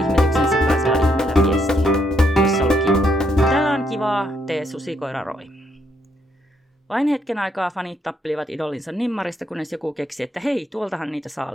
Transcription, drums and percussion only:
0.01 djembe slap
0.09 djembe slap, djembe tone
0.18 djembe slap, djembe bass
0.35 djembe tone
0.44 djembe slap
0.53 djembe slap
0.61 djembe bass
0.70 djembe slap, djembe tone
0.86 djembe slap
0.95 djembe slap, djembe tone
1.03 djembe bass
1.19 djembe slap
1.28 djembe slap, djembe tone
1.36 djembe bass
1.44 djembe slap
1.52 djembe tone
1.69 djembe slap
1.77 djembe slap, djembe bass
1.85 djembe slap, djembe tone
1.94 djembe slap
2.11 djembe tone
2.19 djembe slap, djembe bass
2.36 djembe tone
2.45 djembe slap
2.62 djembe bass
2.70 djembe slap, djembe tone
2.87 djembe slap
2.95 djembe slap, djembe tone
3.03 djembe slap, djembe bass
3.12 djembe slap
3.20 djembe slap
3.29 djembe tone
3.37 djembe bass

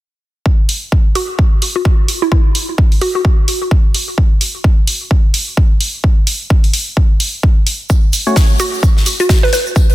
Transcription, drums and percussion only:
0.46 kick
0.69 open hi-hat
0.92 kick
1.15 open hi-hat
1.39 kick
1.62 open hi-hat
1.85 kick
2.08 open hi-hat
2.32 kick
2.55 open hi-hat
2.78 kick
2.92 open hi-hat
3.01 open hi-hat
3.25 kick
3.48 open hi-hat
3.71 kick
3.94 open hi-hat
4.18 kick
4.41 open hi-hat
4.64 kick
4.87 open hi-hat
5.11 kick
5.34 open hi-hat
5.57 kick
5.80 open hi-hat
6.04 kick
6.27 open hi-hat
6.50 kick
6.64 open hi-hat
6.74 open hi-hat
6.97 kick
7.20 open hi-hat
7.43 kick
7.67 open hi-hat
7.90 kick, tambourine, shaker
8.13 open hi-hat, tambourine, shaker
8.27 shaker
8.36 kick, snare, open hi-hat, shaker
8.60 open hi-hat, tambourine, shaker
8.74 shaker
8.83 kick, tambourine, shaker
8.97 snare
9.06 open hi-hat, tambourine, shaker
9.20 closed hi-hat, shaker
9.29 kick, snare, tambourine, shaker
9.43 snare
9.53 snare, open hi-hat, tambourine, shaker
9.66 shaker
9.76 kick, tambourine, shaker
9.90 closed hi-hat

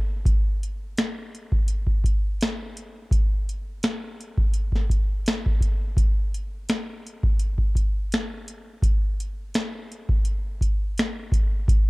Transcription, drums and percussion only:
0.25 kick, closed hi-hat
0.63 closed hi-hat
0.97 finger snap, snare, closed hi-hat
1.35 closed hi-hat
1.52 kick
1.68 closed hi-hat
1.87 kick
2.04 kick, closed hi-hat
2.41 finger snap, snare, closed hi-hat
2.77 closed hi-hat
3.11 kick, closed hi-hat
3.49 closed hi-hat
3.83 finger snap, snare, closed hi-hat
4.21 closed hi-hat
4.38 kick
4.54 closed hi-hat
4.72 kick, snare
4.90 kick, closed hi-hat
5.26 finger snap, snare, closed hi-hat
5.46 kick
5.61 kick, closed hi-hat
5.97 kick, closed hi-hat
6.34 closed hi-hat
6.69 finger snap, snare, closed hi-hat
7.07 closed hi-hat
7.23 kick
7.39 closed hi-hat
7.58 kick
7.75 kick, closed hi-hat
8.12 finger snap, snare, closed hi-hat
8.48 closed hi-hat
8.82 kick, closed hi-hat
9.20 closed hi-hat
9.54 finger snap, snare, closed hi-hat
9.92 closed hi-hat
10.09 kick
10.25 closed hi-hat
10.61 kick, closed hi-hat
10.98 finger snap, snare, closed hi-hat
11.32 kick, closed hi-hat
11.68 kick, closed hi-hat

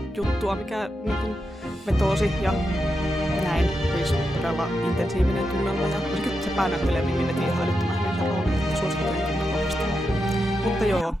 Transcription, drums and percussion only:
0.23 taiko
1.07 taiko
1.91 taiko
2.19 taiko low
2.46 taiko low
3.29 taiko low
3.56 taiko
3.83 taiko low
4.10 taiko low
4.92 taiko low
5.19 taiko
6.83 taiko
8.46 taiko
10.09 taiko

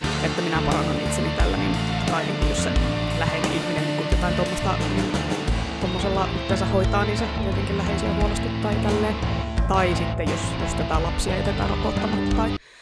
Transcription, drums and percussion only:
0.04 crash
0.38 open hi-hat
0.71 snare, open hi-hat
1.06 open hi-hat
1.40 kick, open hi-hat
1.74 open hi-hat
2.08 snare, open hi-hat
2.42 kick, snare, open hi-hat
2.76 kick, open hi-hat
3.10 open hi-hat
3.28 snare
3.44 snare, open hi-hat
3.78 open hi-hat
4.12 kick, open hi-hat
4.46 open hi-hat
4.80 snare
4.97 snare
5.14 snare
5.31 snare
5.47 kick, floor tom, crash
5.99 floor tom
6.15 floor tom
6.49 floor tom, mid tom
6.67 floor tom
6.84 kick, floor tom
7.19 floor tom
7.52 mid tom
7.87 floor tom
8.20 kick, floor tom
8.72 floor tom
8.89 snare, floor tom, mid tom
9.22 floor tom, mid tom
9.57 kick, floor tom
9.74 floor tom, mid tom
9.91 floor tom
10.27 snare, mid tom
10.60 floor tom
10.94 kick, floor tom
11.45 floor tom
11.62 floor tom
11.97 floor tom, mid tom
12.13 floor tom
12.31 kick, floor tom

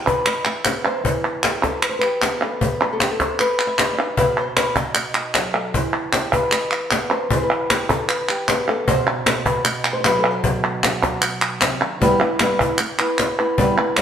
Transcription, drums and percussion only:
0.06 cajon bass, clap
0.26 clap
0.45 clap
0.65 cajon slap, clap
0.85 cajon slap, clap
1.05 cajon bass
1.24 cajon slap
1.43 cajon slap, clap
1.63 cajon bass, cajon slap, clap
1.82 clap
2.02 clap
2.22 cajon slap, clap
2.41 cajon slap, clap
2.61 cajon bass
2.81 cajon slap
3.00 cajon slap, clap
3.20 cajon bass, cajon slap, clap
3.39 clap
3.59 clap
3.78 cajon slap, clap
3.99 clap
4.17 cajon bass
4.56 cajon slap, clap
4.76 cajon bass, clap
4.95 clap
5.15 clap
5.34 cajon slap, clap
5.54 clap
5.74 cajon bass
6.13 cajon slap, clap
6.32 cajon bass, clap
6.51 clap
6.71 clap
6.91 cajon slap, clap
7.11 cajon slap
7.31 cajon bass
7.70 cajon slap, clap
7.90 cajon bass, clap
8.09 clap
8.29 clap
8.48 cajon slap, clap
8.68 cajon slap, clap
8.88 cajon bass
9.26 cajon slap, clap
9.46 cajon bass
9.65 clap
9.85 clap
10.04 cajon slap, clap
10.24 clap
10.44 cajon bass
10.83 cajon slap, clap
11.03 cajon bass, cajon slap, clap
11.22 clap
11.42 clap
11.61 cajon slap, clap
11.81 cajon slap, clap
12.02 cajon bass
12.21 cajon slap
12.39 cajon slap, clap
12.61 cajon bass
12.78 clap
12.99 clap
13.18 cajon slap, clap
13.39 cajon slap, clap
13.58 cajon bass
13.96 cajon slap, clap

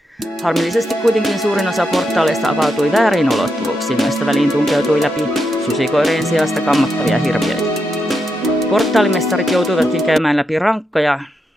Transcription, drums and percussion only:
0.22 closed hi-hat
0.39 closed hi-hat
0.56 snare, closed hi-hat
0.73 closed hi-hat
0.90 closed hi-hat
1.08 closed hi-hat
1.25 snare, closed hi-hat
1.42 closed hi-hat
1.59 closed hi-hat
1.76 closed hi-hat
1.93 snare, closed hi-hat
2.10 closed hi-hat
2.28 closed hi-hat
2.45 closed hi-hat
2.62 snare, closed hi-hat
2.79 closed hi-hat
2.96 closed hi-hat
3.13 closed hi-hat
3.31 snare, closed hi-hat
3.48 closed hi-hat
3.65 closed hi-hat
3.82 closed hi-hat
3.99 snare, closed hi-hat
4.16 closed hi-hat
4.33 closed hi-hat
4.50 closed hi-hat
4.67 snare, closed hi-hat
4.85 closed hi-hat
5.02 closed hi-hat
5.19 closed hi-hat
5.36 snare, closed hi-hat
5.53 closed hi-hat
5.70 closed hi-hat
5.87 closed hi-hat
6.05 snare, closed hi-hat
6.22 closed hi-hat
6.39 closed hi-hat
6.56 closed hi-hat
6.73 snare, closed hi-hat
6.90 closed hi-hat
7.07 closed hi-hat
7.25 closed hi-hat
7.42 snare, closed hi-hat
7.59 closed hi-hat
7.76 closed hi-hat
7.93 closed hi-hat
8.11 snare, closed hi-hat
8.28 closed hi-hat
8.45 closed hi-hat
8.62 closed hi-hat
8.79 snare, closed hi-hat
8.96 closed hi-hat
9.13 closed hi-hat
9.30 closed hi-hat
9.48 snare, closed hi-hat
9.65 closed hi-hat
9.82 closed hi-hat
9.99 closed hi-hat

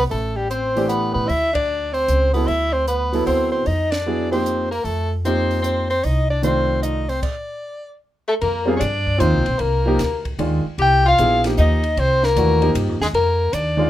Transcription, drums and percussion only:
0.11 open hi-hat
0.51 closed hi-hat
0.77 open hi-hat
0.89 closed hi-hat
1.29 open hi-hat
1.55 kick, ride
1.94 open hi-hat
2.08 closed hi-hat
2.34 open hi-hat
2.48 open hi-hat
2.88 closed hi-hat
3.13 open hi-hat
3.27 open hi-hat
3.66 open hi-hat
3.92 snare, ride
4.33 open hi-hat
4.46 closed hi-hat
4.72 open hi-hat
4.85 open hi-hat
5.25 closed hi-hat
5.51 open hi-hat
5.64 closed hi-hat
5.91 open hi-hat
6.04 open hi-hat
6.43 closed hi-hat
6.83 closed hi-hat
7.09 open hi-hat
7.23 kick, crash
8.41 ride
8.81 hi-hat pedal, ride
9.07 kick
9.20 hi-hat pedal, ride
9.46 ride
9.59 ride
9.99 snare, hi-hat pedal, ride
10.25 kick, ride
10.39 ride
10.78 ride
11.18 hi-hat pedal, ride
11.44 snare, ride
11.57 hi-hat pedal
11.84 ride
11.97 ride
12.23 snare
12.36 hi-hat pedal, ride
12.62 ride
12.75 hi-hat pedal, ride
13.01 snare
13.14 ride
13.53 hi-hat pedal, ride

